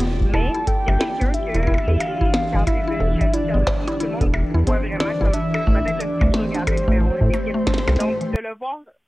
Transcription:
Already playing: acid bass E1, ambient pad G4 D5 G5
0.00 synth arpeggio sound B3, ambient pad D4, closed hi-hat
0.05 ambient pad E3
0.21 kick
0.34 acid bass E1, synth arpeggio sound E4, soft synth lead A5, percussion blips
0.54 synth arpeggio sound E4, closed hi-hat
0.67 synth arpeggio sound A4, soft synth lead G5, kick, closed hi-hat
0.88 acid bass G1, synth arpeggio sound E5, percussion blips
1.00 synth arpeggio sound E4, snare
1.21 synth arpeggio sound B3, kick, closed hi-hat
1.34 soft synth lead E5, closed hi-hat
1.54 acid bass E1, synth arpeggio sound E4, closed hi-hat, percussion blips
1.56 percussion blips
1.63 percussion blips
1.67 synth arpeggio sound E4, kick, percussion blips
1.74 percussion blips
1.78 percussion blips
1.88 acid bass E2, synth arpeggio sound A4
2.00 synth arpeggio sound E5, soft synth lead F5, closed hi-hat, percussion blips
2.21 synth arpeggio sound E4, kick
2.34 synth arpeggio sound B3, snare
2.54 acid bass G1
2.67 synth arpeggio sound E4, soft synth lead E5, kick, closed hi-hat, percussion blips
2.88 synth arpeggio sound E4
3.00 acid bass E1, synth arpeggio sound A4
3.21 synth arpeggio sound E5, kick, closed hi-hat
3.34 synth arpeggio sound E4, soft synth lead D5, closed hi-hat
3.54 acid bass G1, synth arpeggio sound B3
3.67 kick, snare
3.88 synth arpeggio sound E4, closed hi-hat, percussion blips
4.00 synth arpeggio sound E4, closed hi-hat
4.21 acid bass E1, synth arpeggio sound A4, kick, closed hi-hat
4.34 synth arpeggio sound E5, percussion blips
4.54 acid bass E2, synth arpeggio sound E4
4.67 synth arpeggio sound B3, soft synth lead C5, kick, closed hi-hat
5.00 synth arpeggio sound E4, soft synth lead D5, snare, percussion blips
5.21 acid bass G1, synth arpeggio sound E4, kick
5.34 ambient pad A3, synth arpeggio sound D4, soft synth lead E5, closed hi-hat
5.48 ambient pad C5
5.54 synth arpeggio sound A4, soft synth lead E5, percussion blips
5.67 acid bass A1, synth arpeggio sound A3, kick
5.88 synth arpeggio sound E3, closed hi-hat
6.00 soft synth lead D5, closed hi-hat
6.21 acid bass C2, synth arpeggio sound A3, kick, percussion blips
6.34 synth arpeggio sound A3, soft synth lead C5, snare
6.54 synth arpeggio sound D4, closed hi-hat
6.67 synth arpeggio sound A4, kick, closed hi-hat, percussion blips
6.77 closed hi-hat
6.88 acid bass A1, synth arpeggio sound A3
7.00 synth arpeggio sound E3
7.21 acid bass A2, kick
7.34 synth arpeggio sound A3, closed hi-hat, percussion blips
7.54 synth arpeggio sound A3
7.67 synth arpeggio sound D4, kick, snare
7.74 snare
7.78 snare
7.88 acid bass C2, synth arpeggio sound A4, snare, percussion blips
7.89 snare
7.96 snare
8.00 synth arpeggio sound A3, closed hi-hat
8.21 synth arpeggio sound E3, closed hi-hat

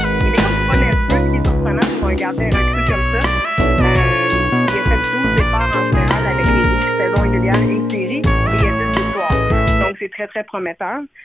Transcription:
Already playing: analog synth bass G#1, fm electric piano G#3 D#4 F#4 A#4 B4
0.01 muted trumpet B4, closed hi-hat
0.21 kick
0.35 snare, clap, closed hi-hat
0.39 analog synth bass G#1
0.72 analog synth bass B1, kick, closed hi-hat
0.92 kick
1.08 analog synth bass C#2, fm electric piano C#3 C#4 D#4 F4 B4, closed hi-hat
1.45 analog synth bass C#2, kick, closed hi-hat
1.82 analog synth bass C#2, snare, clap, closed hi-hat
2.02 analog synth bass C#2
2.18 closed hi-hat
2.38 analog synth bass A#1
2.52 analog synth bass B1, muted trumpet D5, kick, closed hi-hat
2.74 muted trumpet E5
2.87 muted trumpet C#5, kick, closed hi-hat
3.21 cross-stick, closed hi-hat
3.25 muted trumpet D5
3.45 muted trumpet E5
3.58 analog synth bass B1, fm electric piano B2 B3 D4 E4 A4 C#5, kick, closed hi-hat
3.78 analog synth bass B2, muted trumpet D5, kick
3.95 muted trumpet C#5, kick, closed hi-hat
4.30 analog synth bass B1, closed hi-hat
4.52 analog synth bass B2
4.68 analog synth bass B1, muted trumpet B4, cross-stick, closed hi-hat
4.86 analog synth bass B1, kick
5.04 closed hi-hat
5.24 analog synth bass A1
5.38 analog synth bass A#1, muted trumpet D5, kick, closed hi-hat
5.59 muted trumpet C5
5.73 fm electric piano A#2 A#3 D4 G#4 C5, closed hi-hat
5.92 analog synth bass C2, muted trumpet G#4, kick
6.08 muted trumpet A#4, cross-stick, closed hi-hat
6.44 fm electric piano A#2 A#3 D4 G#4 A#4, kick, closed hi-hat
6.64 kick
6.82 closed hi-hat
7.16 analog synth bass A#1, kick, closed hi-hat
7.51 fm electric piano A#2 A#3 D4 G#4 C5, cross-stick, closed hi-hat
7.90 closed hi-hat
8.24 analog synth bass A1, muted trumpet C#5, kick, closed hi-hat
8.47 muted trumpet E5
8.58 kick, closed hi-hat
8.63 muted trumpet C#5
8.94 cross-stick, closed hi-hat
9.17 muted trumpet D#5
9.30 analog synth bass A1, fm electric piano A2 A3 C#4 G#4 B4, kick, closed hi-hat
9.50 analog synth bass A2, muted trumpet E5, kick
9.67 kick, closed hi-hat

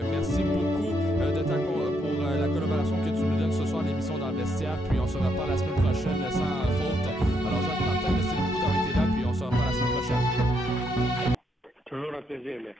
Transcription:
Already playing: cello section F#2, analog synth pad F#3 C#4 F#4 A4
0.00 french horn section E4, synth arpeggio sound F#4, viola section A4, violin section C#5 F#5
0.28 cello section F#2, synth arpeggio sound D3, analog synth pad E3 D4 F#4 A4, french horn section D4, viola section A4, violin section D5 E5, taiko
0.58 synth arpeggio sound D4, viola section A4, violin section D5 E5
0.86 cello section F#2, synth arpeggio sound A3, french horn section E4, viola section A4, violin section D5 E5
1.14 synth arpeggio sound F#3, viola section A4, violin section D5 E5, taiko
1.44 cello section F#2, synth arpeggio sound D3, french horn section F#4, viola section A4, violin section D5 E5
1.73 synth arpeggio sound A3, viola section A4, violin section D5 E5
2.02 cello section F#2, synth arpeggio sound A3, french horn section D4, viola section A4, violin section D5 E5
2.31 synth arpeggio sound D4, viola section A4, violin section D5 E5
2.60 cello section F#2, analog synth pad F#3 C#4, synth arpeggio sound F#3, french horn section A3, viola section A4, violin section C#5 F#5
2.89 synth arpeggio sound F#4, viola section A4, violin section C#5 F#5
3.18 cello section F#2, synth arpeggio sound C#4, viola section A4, violin section C#5 F#5
3.47 synth arpeggio sound A3, viola section A4, violin section C#5 F#5
3.75 cello section F#2, synth arpeggio sound F#3, viola section A4, violin section C#5 F#5
4.04 synth arpeggio sound C#4, viola section A4, violin section C#5 F#5
4.32 cello section F#2, synth arpeggio sound C#4, viola section A4, violin section C#5 F#5
4.61 synth arpeggio sound F#4, viola section A4, violin section C#5 F#5
4.90 double bass section F#1, cello section F#2, analog synth bass F#2, analog synth pad F#3 A3 F#4 A4, synth arpeggio sound F#3, french horn section A3 F#4, viola section A3 F#4, violin section C#4 C#5, taiko
5.19 double bass section F#1, cello section F#2, analog synth bass F#3, viola section F#3, synth arpeggio sound C#4
5.48 double bass section F#1, cello section F#2, analog synth bass F#2, viola section C#3, synth arpeggio sound F#4
5.77 double bass section F#1, cello section F#2, analog synth bass F#2, synth arpeggio sound F#3, viola section A3, taiko
6.06 double bass section F#1, cello section F#2, analog synth bass F#3, viola section F#3, synth arpeggio sound C#4, violin section F#4 F#5
6.35 double bass section F#1, cello section F#2, viola section C#3, analog synth bass F#3, synth arpeggio sound C#4
6.63 double bass section F#1, cello section F#2, analog synth bass F#2, synth arpeggio sound F#3, viola section A3, violin section D4 D5, taiko
6.93 analog synth bass F#2
7.07 violin section E4 E5
7.21 double bass section F#1, cello section F#2, analog synth bass F#2, synth arpeggio sound F#3, viola section A3, violin section F#4 F#5, taiko
7.50 double bass section F#1, cello section F#2, analog synth bass F#3, viola section F#3, synth arpeggio sound C#4
7.79 double bass section F#1, cello section F#2, analog synth bass F#2, viola section C#3, synth arpeggio sound F#4
8.08 double bass section F#1, cello section F#2, analog synth bass F#2, synth arpeggio sound F#3, viola section A3, taiko
8.36 double bass section F#1, cello section F#2, viola section F#3, analog synth bass F#3, synth arpeggio sound C#4, violin section A4 A5
8.65 double bass section F#1, cello section F#2, viola section C#3, analog synth bass F#3, synth arpeggio sound C#4
8.94 double bass section F#1, cello section F#2, analog synth bass F#2, synth arpeggio sound F#3, viola section A3, taiko
9.24 analog synth bass F#2
9.52 double bass section B1, cello section B2, analog synth bass B2, analog synth pad D3 F#3 F#4 B4, viola section B3 F#4, synth arpeggio sound B3, french horn section B3 F#4, violin section B4 B5, taiko
9.81 double bass section B1, cello section B2, viola section F#3, analog synth bass B3, synth arpeggio sound F#4
10.09 double bass section B1, cello section B2, analog synth bass B2, viola section D3, violin section A4 A5, synth arpeggio sound B4
10.38 double bass section B1, cello section B2, analog synth bass B2, viola section B3, synth arpeggio sound B3, taiko
10.54 violin section G4 G5
10.67 double bass section B1, cello section B2, viola section F#3, analog synth bass B3, synth arpeggio sound F#4, violin section F#4 F#5
10.96 double bass section B1, cello section B2, viola section D3, analog synth bass B3, synth arpeggio sound F#4
11.25 double bass section B1, cello section B2, analog synth bass B2, viola section B3, synth arpeggio sound B3, taiko

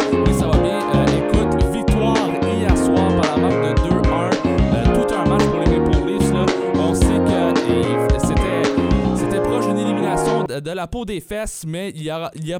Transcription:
Already playing: analog polysynth C#4 D#4 G#4 C5
0.00 clap
0.12 slap bass F2, clean electric guitar C#4 D#4 G#4 C5
0.25 slap bass C2, clean electric guitar C#4 D#4 G#4 C#5, kick, open hi-hat
0.39 slap bass B1, muted clean electric guitar stroke, closed hi-hat
0.52 slap bass A#1, clean electric guitar G#3 D4 F4 A#4, analog polysynth C4 F4 G#4 C5, kick, closed hi-hat
0.59 analog polysynth D4
0.66 muted clean electric guitar stroke
0.79 clean electric guitar G#3 D4 F4 A#4, closed hi-hat
0.93 slap bass C#2, clean electric guitar G#3 D4 F4 C5, closed hi-hat
1.07 muted clean electric guitar stroke, snare, clap, closed hi-hat
1.20 clean electric guitar G#3 D4 F4 A#4
1.33 slap bass D#2, clean electric guitar F#3 C#4 F4 A#4, analog polysynth C#4 F4 F#4 A#4, kick, closed hi-hat
1.47 muted clean electric guitar stroke
1.61 muted clean electric guitar stroke, kick, closed hi-hat
1.75 muted clean electric guitar stroke
1.88 slap bass C#2, clean electric guitar F#3 C#4 F4 A#4, kick, closed hi-hat
2.01 clean electric guitar F#3 C#4 F4 C5
2.15 muted clean electric guitar stroke, snare, clap, closed hi-hat
2.28 clean electric guitar F#3 C#4 F4 A#4
2.41 slap bass F#2, clean electric guitar F#3 C#4 F4 C5, closed hi-hat
2.55 muted clean electric guitar stroke
2.68 slap bass F2, clean electric guitar A#3 D#4 F4 A#4, analog polysynth C4 D#4 F4 A#4, kick, closed hi-hat
2.82 muted clean electric guitar stroke
2.96 slap bass F2, clean electric guitar A#3 D#4 F4 A#4, closed hi-hat
3.09 clean electric guitar A#3 D#4 F4 C5, closed hi-hat
3.23 muted clean electric guitar stroke, snare, clap, closed hi-hat
3.36 slap bass F2, clean electric guitar A#3 D#4 F4 A#4
3.49 slap bass A#2, clean electric guitar C#4 D#4 G#4 C5, analog polysynth C#4 D#4 G#4 C5, closed hi-hat
3.63 muted clean electric guitar stroke
3.76 muted clean electric guitar stroke, kick, closed hi-hat
3.90 slap bass A#1, muted clean electric guitar stroke
4.03 slap bass A#2, clean electric guitar C#4 D#4 G#4 C5, kick, closed hi-hat
4.17 clean electric guitar C#4 D#4 G#4 C#5
4.30 analog polysynth D#4 C5, muted clean electric guitar stroke, snare, clap, closed hi-hat
4.43 slap bass F2, clean electric guitar C#4 D#4 G#4 C5, analog polysynth F4 C#5
4.57 slap bass C2, clean electric guitar C#4 D#4 G#4 C#5, analog polysynth D#5, kick, open hi-hat
4.71 slap bass B1, analog polysynth G#4 F5, muted clean electric guitar stroke
4.84 slap bass A#1, clean electric guitar G#3 D4 F4 A#4, analog polysynth D4 F4 G#4 C5, kick, closed hi-hat
4.98 muted clean electric guitar stroke
5.12 clean electric guitar G#3 D4 F4 A#4, closed hi-hat
5.25 slap bass C#2, clean electric guitar G#3 D4 F4 C5, closed hi-hat
5.39 muted clean electric guitar stroke, snare, clap, closed hi-hat
5.52 clean electric guitar G#3 D4 F4 A#4
5.66 slap bass D#2, clean electric guitar F#3 C#4 F4 A#4, analog polysynth C#4 F4 F#4 A#4, kick, closed hi-hat
5.79 muted clean electric guitar stroke
5.93 muted clean electric guitar stroke, kick, closed hi-hat
6.07 muted clean electric guitar stroke
6.20 slap bass C#2, clean electric guitar F#3 C#4 F4 A#4, closed hi-hat
6.34 clean electric guitar F#3 C#4 F4 C5
6.47 muted clean electric guitar stroke, snare, clap, closed hi-hat
6.61 clean electric guitar F#3 C#4 F4 A#4
6.74 slap bass F#2, clean electric guitar F#3 C#4 F4 C5, open hi-hat
6.88 muted clean electric guitar stroke, closed hi-hat
7.01 slap bass F2, clean electric guitar A#3 D#4 F4 A#4, analog polysynth C4 D#4 F4 A#4, kick, closed hi-hat
7.15 muted clean electric guitar stroke
7.28 slap bass F2, clean electric guitar A#3 D#4 F4 A#4, closed hi-hat
7.42 clean electric guitar A#3 D#4 F4 C5
7.55 muted clean electric guitar stroke, snare, clap, closed hi-hat
7.69 slap bass F2, clean electric guitar A#3 D#4 F4 A#4
7.82 slap bass A#2, analog polysynth C#4 D#4 G#4 C5, clean electric guitar C#4 D#4 G#4 C5, closed hi-hat
7.96 muted clean electric guitar stroke
8.09 muted clean electric guitar stroke, kick, closed hi-hat
8.23 slap bass A#1, muted clean electric guitar stroke
8.36 slap bass A#2, clean electric guitar C#4 D#4 G#4 C5, kick, closed hi-hat
8.50 clean electric guitar C#4 D#4 G#4 C#5
8.64 muted clean electric guitar stroke, snare, clap, closed hi-hat
8.77 slap bass F2, clean electric guitar C#4 D#4 G#4 C5
8.91 slap bass C2, clean electric guitar C#4 D#4 G#4 C#5, kick, open hi-hat
9.04 slap bass B1, muted clean electric guitar stroke
9.17 analog polysynth A#2 D4 F4 G#4 C5, clean electric guitar G#3 D4 F4 A#4
9.31 muted clean electric guitar stroke
9.44 clean electric guitar G#3 D4 F4 A#4
9.58 clean electric guitar G#3 D4 F4 C5
9.72 muted clean electric guitar stroke
9.85 clean electric guitar G#3 D4 F4 A#4
9.98 analog polysynth D#3 C#4 F4 F#4 A#4, clean electric guitar F#3 C#4 F4 A#4
10.12 muted clean electric guitar stroke
10.26 muted clean electric guitar stroke, snare
10.39 muted clean electric guitar stroke

